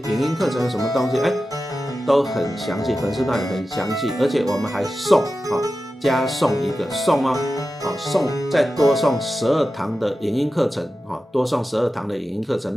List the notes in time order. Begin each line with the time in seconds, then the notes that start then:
0.04 C#3 B4
0.22 A4
0.40 B2 G#4
0.60 F#4
0.78 A2 E4
0.96 F#4
1.15 G#4
1.51 D3 A4
1.70 C#3
1.88 B2
2.25 A2
2.43 G#2
2.60 F#2
2.79 E2
2.97 D2 B4
3.15 E2
3.33 F#2 C#5
3.71 D3 F#5
3.90 E5
4.08 B2 D5
4.47 C#5
4.67 B4
4.84 A4
5.05 G#4
5.25 F#4
5.44 G#4
5.63 A4
6.04 E3 C#5
6.26 D3
6.47 C#3
6.69 B2
6.90 A2 B4
7.12 B2
7.34 C#3 A4
7.57 D3
7.80 E3 G#4
8.05 D3
8.27 C#3
8.52 B2
8.77 A2 E3 A3 C#5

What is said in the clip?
影音课程是什么东西？哎，都很详细，粉丝团也很详细，而且我们还送啊，加送一个送哦。哦，送再多送十二堂的影音课程，哈，多送十二堂的影音课程。